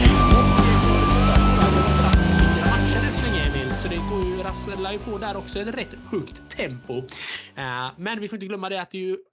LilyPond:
<<
  \new Staff \with { instrumentName = "Soft synth lead" } { \time 4/4 \key g \major \tempo 4 = 115 d'''4. d'''8 e'''2 | g'''2 g'''4. b''8~ | b''4. ees'''8 fis'''2 | fis'''2. r4 | }
  \new Staff \with { instrumentName = "Distorted electric guitar" } { \clef bass \time 4/4 \key g \major <g, d g>8 <d g>8 <g, d g>8 <d g>8 <g, d g>8 <d g>8 <g, d g>8 <d g>8 | <g, d g>8 <d g>8 <g, d g>8 <d g>8 <g, d g>8 <d g>8 <g, d g>8 <d g>8 | <b, fis b>8 <fis b>8 <b, fis b>8 <fis b>8 <b, fis b>8 <fis b>8 <b, fis b>8 <fis b>8 | <d a d'>8 <a d'>8 <d a d'>8 <a d'>8 <d a d'>8 <a d'>8 <d a d'>8 <a d'>8 | }
  \new Staff \with { instrumentName = "Fingered electric bass" } { \clef bass \time 4/4 \key g \major g,,8 g,,8 g,,8 g,,8 g,,8 g,,8 d,8 d,8 | e,4 g,,4 c,4 g,,8 g,,8 | b,,8 b,,8 b,,8 b,,8 b,,8 b,,8 fis,,8 fis,8 | d,4 d,4 g,4 d,8 d,8 | }
  \new DrumStaff \with { instrumentName = "Drums" } \drummode { \time 4/4 <cymc bd>8 <cymc bd>8 <cymc sn>8 cymc8 cymc8 <cymc bd>8 <cymc sn>8 cymc8 | <cymc bd>8 <cymc bd>8 <cymc sn>8 cymc8 cymc8 <cymc bd>8 <cymc sn>8 cymc8 | <cymc bd>8 <cymc bd>8 <cymc sn>8 cymc8 cymc8 <cymc bd>8 <cymc sn>8 cymc8 | <cymc bd>8 <cymc bd>8 <cymc sn>8 cymc8 cymc8 <cymc bd>8 <cymc sn>8 sn16 sn16 | }
>>